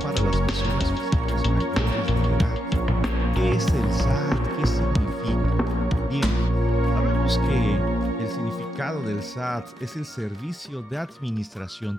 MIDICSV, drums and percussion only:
0, 0, Header, 1, 2, 480
1, 0, Start_track
1, 0, Key_signature, -5, "minor"
1, 0, Tempo, 638298
1, 846, Time_signature, 4, 2, 24, 8
1, 8461, End_track
2, 0, Start_track
2, 0, Title_t, "Drums"
2, 5, Note_on_c, 9, 42, 40
2, 80, Note_off_c, 9, 42, 0
2, 125, Note_on_c, 9, 42, 93
2, 200, Note_off_c, 9, 42, 0
2, 246, Note_on_c, 9, 42, 39
2, 321, Note_off_c, 9, 42, 0
2, 366, Note_on_c, 9, 38, 118
2, 366, Note_on_c, 9, 42, 67
2, 441, Note_off_c, 9, 38, 0
2, 441, Note_off_c, 9, 42, 0
2, 486, Note_on_c, 9, 42, 40
2, 561, Note_off_c, 9, 42, 0
2, 606, Note_on_c, 9, 36, 61
2, 606, Note_on_c, 9, 42, 92
2, 681, Note_off_c, 9, 36, 0
2, 681, Note_off_c, 9, 42, 0
2, 727, Note_on_c, 9, 42, 39
2, 802, Note_off_c, 9, 42, 0
2, 845, Note_on_c, 9, 42, 66
2, 846, Note_on_c, 9, 36, 116
2, 920, Note_off_c, 9, 42, 0
2, 921, Note_off_c, 9, 36, 0
2, 966, Note_on_c, 9, 42, 39
2, 1041, Note_off_c, 9, 42, 0
2, 1086, Note_on_c, 9, 42, 90
2, 1161, Note_off_c, 9, 42, 0
2, 1206, Note_on_c, 9, 42, 37
2, 1281, Note_off_c, 9, 42, 0
2, 1326, Note_on_c, 9, 38, 118
2, 1326, Note_on_c, 9, 42, 64
2, 1401, Note_off_c, 9, 38, 0
2, 1401, Note_off_c, 9, 42, 0
2, 1446, Note_on_c, 9, 42, 38
2, 1521, Note_off_c, 9, 42, 0
2, 1564, Note_on_c, 9, 42, 90
2, 1639, Note_off_c, 9, 42, 0
2, 1685, Note_on_c, 9, 42, 38
2, 1760, Note_off_c, 9, 42, 0
2, 1805, Note_on_c, 9, 36, 117
2, 1805, Note_on_c, 9, 42, 64
2, 1880, Note_off_c, 9, 42, 0
2, 1881, Note_off_c, 9, 36, 0
2, 1926, Note_on_c, 9, 42, 39
2, 2001, Note_off_c, 9, 42, 0
2, 2045, Note_on_c, 9, 36, 59
2, 2045, Note_on_c, 9, 42, 88
2, 2120, Note_off_c, 9, 36, 0
2, 2120, Note_off_c, 9, 42, 0
2, 2166, Note_on_c, 9, 42, 38
2, 2166, Note_on_c, 9, 45, 85
2, 2242, Note_off_c, 9, 42, 0
2, 2242, Note_off_c, 9, 45, 0
2, 2286, Note_on_c, 9, 38, 122
2, 2286, Note_on_c, 9, 42, 64
2, 2361, Note_off_c, 9, 38, 0
2, 2361, Note_off_c, 9, 42, 0
2, 2406, Note_on_c, 9, 42, 37
2, 2481, Note_off_c, 9, 42, 0
2, 2525, Note_on_c, 9, 42, 90
2, 2601, Note_off_c, 9, 42, 0
2, 2646, Note_on_c, 9, 42, 38
2, 2646, Note_on_c, 9, 45, 83
2, 2721, Note_off_c, 9, 42, 0
2, 2721, Note_off_c, 9, 45, 0
2, 2765, Note_on_c, 9, 36, 112
2, 2766, Note_on_c, 9, 42, 62
2, 2841, Note_off_c, 9, 36, 0
2, 2841, Note_off_c, 9, 42, 0
2, 2885, Note_on_c, 9, 42, 37
2, 2885, Note_on_c, 9, 45, 59
2, 2961, Note_off_c, 9, 42, 0
2, 2961, Note_off_c, 9, 45, 0
2, 3006, Note_on_c, 9, 42, 85
2, 3006, Note_on_c, 9, 45, 59
2, 3081, Note_off_c, 9, 42, 0
2, 3081, Note_off_c, 9, 45, 0
2, 3126, Note_on_c, 9, 42, 35
2, 3201, Note_off_c, 9, 42, 0
2, 3246, Note_on_c, 9, 38, 114
2, 3246, Note_on_c, 9, 42, 59
2, 3321, Note_off_c, 9, 38, 0
2, 3321, Note_off_c, 9, 42, 0
2, 3366, Note_on_c, 9, 42, 37
2, 3441, Note_off_c, 9, 42, 0
2, 3486, Note_on_c, 9, 38, 60
2, 3486, Note_on_c, 9, 42, 83
2, 3486, Note_on_c, 9, 45, 86
2, 3562, Note_off_c, 9, 38, 0
2, 3562, Note_off_c, 9, 42, 0
2, 3562, Note_off_c, 9, 45, 0
2, 3606, Note_on_c, 9, 42, 34
2, 3681, Note_off_c, 9, 42, 0
2, 3725, Note_on_c, 9, 42, 59
2, 3726, Note_on_c, 9, 36, 117
2, 3801, Note_off_c, 9, 36, 0
2, 3801, Note_off_c, 9, 42, 0
2, 3846, Note_on_c, 9, 42, 37
2, 3921, Note_off_c, 9, 42, 0
2, 3965, Note_on_c, 9, 42, 84
2, 4041, Note_off_c, 9, 42, 0
2, 4086, Note_on_c, 9, 42, 36
2, 4161, Note_off_c, 9, 42, 0
2, 4206, Note_on_c, 9, 38, 116
2, 4206, Note_on_c, 9, 42, 61
2, 4281, Note_off_c, 9, 38, 0
2, 4281, Note_off_c, 9, 42, 0
2, 4325, Note_on_c, 9, 42, 37
2, 4401, Note_off_c, 9, 42, 0
2, 4444, Note_on_c, 9, 42, 85
2, 4445, Note_on_c, 9, 36, 60
2, 4520, Note_off_c, 9, 42, 0
2, 4521, Note_off_c, 9, 36, 0
2, 4565, Note_on_c, 9, 42, 35
2, 4640, Note_off_c, 9, 42, 0
2, 4685, Note_on_c, 9, 38, 94
2, 4685, Note_on_c, 9, 39, 79
2, 4760, Note_off_c, 9, 38, 0
2, 4760, Note_off_c, 9, 39, 0
2, 8461, End_track
0, 0, End_of_file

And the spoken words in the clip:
para las personas físicas mayores de edad. ¿Qué es el SAT? ¿Qué significa? Bien, sabemos que el significado del SAT es el Servicio de Administración